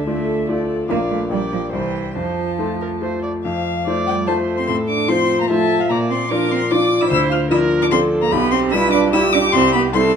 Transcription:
Already playing: D2 E5
0.07 A3 F4 A4 D5
0.47 A3 F4 A4 D5
0.89 A#1 A#3 F4 D5 F5
1.11 A3
1.30 A#1 G3 A#3 G4 D5 G5
1.53 F3
1.72 C2 E3 G3 G4 C5 G5
2.15 F2 F3 C5 A5
2.59 A3 F4 A4 C5
2.81 A#4
3.02 A3 F4 C5
3.23 D5
3.44 F2 F3 F5
3.87 A3 F4 C5 D5
4.07 G3 G5
4.27 A3 F4 C5 A5
4.57 C4 C6
4.67 A2 C4 A4 C6
4.88 D4 D6
5.08 F3 C4 F4 C5 C6
5.40 A#3 A#5
5.50 F3 A3 F4 C5 E5 A5
5.80 F3 F5
5.89 A#2 A#3 D5 A#5
6.10 C4 C6
6.29 F3 D4 F4 A#4 D5 D6
6.51 C4 C6
6.71 F3 D4 F4 D5 D6
7.00 E4 E6
7.11 D2 E4 C5 E6
7.31 F4 F6
7.51 F3 E4 F4 A#4 D5 E6
7.81 D4 D6
7.91 F3 C4 F4 A4 D5 C6
8.21 A#3 A#5
8.31 B1 B3 G4 B5
8.51 C4 C6
8.71 G3 E4 F4 B4 D5 E6
8.91 D4 D6
9.13 G3 E4 F4 G4 D5 E6
9.33 D4 D6
9.52 C2 C4 C6
9.73 B3 B5
9.93 G3 C4 E4 A4 C5 C6

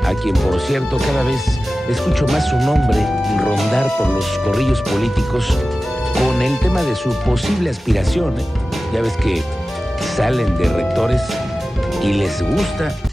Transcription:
Already playing: G3 E4 F#4 B4 D5
0.02 A1, kick, closed hi-hat
0.32 D2 C4 F#4 A4 A5, kick, closed hi-hat
0.37 A4 D5
0.67 closed hi-hat
0.84 B1
0.95 A#4, tambourine
1.00 B4, snare, closed hi-hat
1.32 muted fingered electric bass stroke, closed hi-hat
1.47 A1, kick
1.64 C5, closed hi-hat
1.95 E2 C4 F#4 A4 D5, closed hi-hat
2.12 kick
2.27 D2 F#5, snare, closed hi-hat, tambourine
2.45 snare
2.61 closed hi-hat
2.76 D2, kick
2.89 G1 B3 E4 B4 B5, kick, closed hi-hat
2.93 G4 D5 G5
3.24 closed hi-hat
3.56 E5, snare, closed hi-hat, tambourine
3.89 closed hi-hat
4.05 D5, kick
4.21 F#1 D5, closed hi-hat
4.53 F#1, closed hi-hat
4.69 kick
4.85 B4, snare, closed hi-hat, tambourine
5.02 G1, snare
5.17 A1, kick, closed hi-hat
5.46 D2 C4 F#4 A4 A5, kick, closed hi-hat
5.50 A4 D5
5.82 B4, closed hi-hat
5.99 C2
6.14 C5, snare, closed hi-hat, tambourine
6.46 muted fingered electric bass stroke, closed hi-hat
6.62 B1, kick
6.66 D5
6.78 closed hi-hat
7.11 A1, closed hi-hat
7.26 kick
7.42 E2, snare, closed hi-hat, tambourine
7.76 open hi-hat
7.90 G1, kick
8.03 C4 E4 G4 G5
8.07 C2 A4 C5, kick, closed hi-hat
8.16 D5
8.39 B4, closed hi-hat
8.55 muted fingered electric bass stroke, kick
8.72 snare, closed hi-hat
9.03 muted fingered electric bass stroke, closed hi-hat
9.19 D2, kick
9.35 C5, closed hi-hat
9.68 D5, muted fingered electric bass stroke, closed hi-hat
9.84 B1
10.00 muted fingered electric bass stroke, snare, closed hi-hat
10.16 A1
10.33 closed hi-hat
10.47 G1, kick
10.61 F#1 A3 E4 G#4 E5 G#5, kick, closed hi-hat
10.65 F#4 B4
10.74 C5
10.96 closed hi-hat
11.12 muted fingered electric bass stroke, kick
11.29 snare, closed hi-hat
11.60 C5, muted fingered electric bass stroke, closed hi-hat
11.76 G#1 C5, kick
11.89 F1 G3 D#4 G4 G5, closed hi-hat
11.93 F4 A4
12.25 D#5, muted fingered electric bass stroke, closed hi-hat
12.41 G1
12.57 G1, snare, closed hi-hat
12.89 closed hi-hat

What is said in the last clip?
a quien por cierto cada vez escucho más su nombre rondar por los corrillos políticos con el tema de su posible aspiración. ¿eh? Ya ves que salen de rectores y les gusta